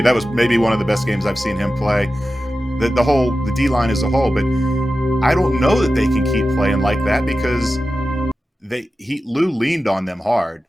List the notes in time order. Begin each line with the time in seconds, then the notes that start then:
Already playing: C2 G#3 D#4 G#4 A#4 C5 G#5
0.10 C2 C3 C4 C5 C6
1.71 G4
3.47 D5
3.73 D#5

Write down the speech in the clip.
That was maybe one of the best games I've seen him play. The the whole the D line as a whole, but I don't know that they can keep playing like that because they he Lou leaned on them hard.